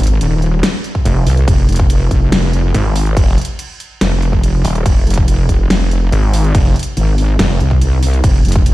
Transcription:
0.00 wobble bass G#1, closed hi-hat
0.07 closed hi-hat
0.21 wobble bass D#1, closed hi-hat, crash
0.42 closed hi-hat
0.63 snare, closed hi-hat, crash
0.84 closed hi-hat
0.95 kick
1.05 detuned saw bass F1, closed hi-hat, crash
1.26 wobble bass C2, open hi-hat
1.37 closed hi-hat
1.48 wobble bass F1, kick, closed hi-hat, crash
1.69 wobble bass F1, closed hi-hat
1.72 closed hi-hat
1.76 kick, closed hi-hat
1.90 closed hi-hat, crash
2.11 wobble bass F1, kick, closed hi-hat
2.32 snare, closed hi-hat, crash
2.53 closed hi-hat
2.74 detuned saw bass G#1, closed hi-hat, crash
2.96 open hi-hat
3.06 closed hi-hat
3.17 detuned saw bass F1, kick, closed hi-hat, crash
3.38 closed hi-hat
3.41 closed hi-hat
3.45 closed hi-hat
3.59 closed hi-hat, crash
3.80 closed hi-hat
4.01 wobble bass F1, snare, closed hi-hat, crash
4.22 closed hi-hat
4.33 kick
4.43 closed hi-hat, crash
4.65 detuned saw bass D#1, open hi-hat
4.75 closed hi-hat
4.86 wobble bass F1, kick, closed hi-hat, crash
5.07 wobble bass F1, closed hi-hat
5.10 closed hi-hat
5.14 kick, closed hi-hat
5.28 closed hi-hat, crash
5.49 wobble bass F1, kick, closed hi-hat
5.70 snare, closed hi-hat, crash
5.91 closed hi-hat
6.12 detuned saw bass G#1, closed hi-hat, crash
6.33 open hi-hat
6.44 closed hi-hat
6.55 detuned saw bass F1, kick, closed hi-hat, crash
6.76 closed hi-hat
6.79 closed hi-hat
6.83 closed hi-hat
6.97 wobble bass G#1, closed hi-hat, crash
7.18 open hi-hat
7.39 detuned saw bass F1, snare, closed hi-hat, crash
7.60 wobble bass C2, closed hi-hat
7.71 kick
7.81 closed hi-hat, crash
8.03 open hi-hat
8.13 closed hi-hat
8.24 wobble bass F1, kick, closed hi-hat, crash
8.45 wobble bass F1, closed hi-hat
8.48 closed hi-hat
8.52 kick, closed hi-hat
8.66 closed hi-hat, crash

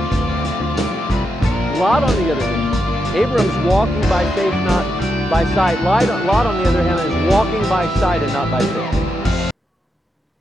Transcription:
Already playing: distorted electric guitar F3 A3 C4 F4, lead electric guitar F4 D5
0.10 picked electric bass D2, reed electric piano C4 F4 B4, kick, closed hi-hat
0.25 distorted electric guitar A3 C4 F4
0.42 distorted electric guitar F3 A3 C4 F4, reed electric piano C4 F4 C5, closed hi-hat
0.60 picked electric bass D2, muted overdriven electric guitar stroke
0.75 distorted electric guitar F3 A3 C4 F4, reed electric piano C4 F4 A4, snare, closed hi-hat, tambourine
0.90 distorted electric guitar A3 C4 F4
1.07 picked electric bass C2, distorted electric guitar F3 A3 C4 F4, reed electric piano C4 F4 A4, lead electric guitar B4, kick, closed hi-hat
1.12 lead electric guitar D4
1.24 distorted electric guitar A3 C4 F4
1.38 distorted electric guitar A#2 F3 A#3 D4 F4, reed electric piano D4 F4
1.42 picked electric bass A#1, lead electric guitar D4 A#4, reed electric piano A#4, kick, closed hi-hat
1.72 distorted electric guitar F3 A#3 D4 F4, reed electric piano D4 F4 A#4, closed hi-hat
1.89 picked electric bass D2, distorted electric guitar A#3 D4 F4, lead electric guitar C5
1.94 lead electric guitar E4
2.04 distorted electric guitar A#2 F3 A#3 D4 F4, reed electric piano D4 F4 A#4, kick, closed hi-hat, tambourine
2.08 snare
2.38 picked electric bass G1, distorted electric guitar F3 A#3 D4 F4, reed electric piano D4 F4 A#4, lead electric guitar D5, closed hi-hat
2.42 lead electric guitar F4
2.54 distorted electric guitar A#3 D4 F4, muted overdriven electric guitar stroke
2.71 picked electric bass G1, reed electric piano D4 F4 A#4, kick, closed hi-hat
2.85 distorted electric guitar A#3 D4 F4
3.03 distorted electric guitar F3 A#3 D4 F4, reed electric piano D4 F4 G4, closed hi-hat
3.21 picked electric bass G1, muted overdriven electric guitar stroke
3.36 picked electric bass C2, distorted electric guitar A#2 F3 A#3 D4 F4, reed electric piano D4 F4 A#4, snare, closed hi-hat, tambourine
3.52 distorted electric guitar A#3 D4 F4
3.69 picked electric bass D2, distorted electric guitar F3 A#3 D4 F4, reed electric piano D4 F4 A#4, kick, closed hi-hat
3.85 distorted electric guitar A#3 D4 F4
4.00 picked electric bass D2, distorted electric guitar D3 A3 D4 F#4, reed electric piano E4 F#4 D5, lead electric guitar E4 C5, kick, crash
4.33 distorted electric guitar D3 A3 D4 F#4, reed electric piano E4 F#4 D5, closed hi-hat
4.49 picked electric bass F#2, distorted electric guitar A3 D4 F#4, lead electric guitar F#4 D5
4.65 distorted electric guitar D3 A3 D4 F#4, reed electric piano E4 F#4 D5, kick, closed hi-hat, tambourine
4.70 snare
4.99 picked electric bass C2, distorted electric guitar D3 A3 D4 F#4, reed electric piano E4 F#4 D5, lead electric guitar D5 G5, closed hi-hat
5.15 distorted electric guitar A3 D4 F#4, muted overdriven electric guitar stroke
5.31 picked electric bass C2, reed electric piano E4 F#4 A4, kick, closed hi-hat
5.48 distorted electric guitar A3 D4 F#4
5.63 distorted electric guitar D3 A3 D4 F#4, reed electric piano E4 F#4 D5, lead electric guitar A4 F#5, closed hi-hat
5.70 overdriven electric guitar D4
5.82 picked electric bass C2, muted overdriven electric guitar stroke
5.96 distorted electric guitar D3 A3 D4 F#4, reed electric piano E4 F#4, closed hi-hat, tambourine
6.00 reed electric piano D5, snare
6.13 distorted electric guitar A3 D4 F#4
6.28 distorted electric guitar D3 A3 D4, reed electric piano E4 F#4 E5, lead electric guitar G4 E5
6.32 picked electric bass A1, distorted electric guitar F#4, kick, closed hi-hat
6.46 distorted electric guitar A3 D4 F#4
6.63 picked electric bass E2, distorted electric guitar E3 G3 C4 G4, reed electric piano E4 G4 C5, kick, closed hi-hat
6.68 overdriven electric guitar E4
6.97 distorted electric guitar E3 G3 C4 G4, reed electric piano E4 G4 C5, closed hi-hat
7.10 picked electric bass E2, distorted electric guitar C4 G4, overdriven electric guitar E4, lead electric guitar F#4 D5
7.15 distorted electric guitar G3
7.28 distorted electric guitar E3 G3 C4 G4, reed electric piano E4 G4 A4, overdriven electric guitar E4, kick, snare, closed hi-hat, tambourine
7.59 picked electric bass A1, distorted electric guitar E3 G3 C4 G4, reed electric piano E4 G4 C5, lead electric guitar G4 E5
7.63 overdriven electric guitar E4, closed hi-hat
7.78 distorted electric guitar G3 C4 G4, muted overdriven electric guitar stroke, snare
7.93 picked electric bass A1, reed electric piano E4 G4 C5, kick, closed hi-hat
8.09 distorted electric guitar G3 C4 G4, overdriven electric guitar E4
8.26 distorted electric guitar E3 G3 C4 G4, reed electric piano E4 G4 C5, closed hi-hat
8.30 overdriven electric guitar E4
8.43 picked electric bass A1, muted overdriven electric guitar stroke
8.58 distorted electric guitar E3 G3 C4 G4, reed electric piano E4 G4 C5, snare, closed hi-hat, tambourine
8.63 overdriven electric guitar E4
8.75 distorted electric guitar G3 C4 G4, overdriven electric guitar E4
8.92 picked electric bass D2, distorted electric guitar E3 G3 C4 G4, reed electric piano E4 G4 B4, overdriven electric guitar E4, kick, closed hi-hat
9.08 distorted electric guitar G3 C4 G4
9.24 overdriven electric guitar F2 C3, picked electric bass F2, distorted electric guitar F3 A3 C4 F4, reed electric piano F4 A4 C5, lead electric guitar A4 F5, kick, crash

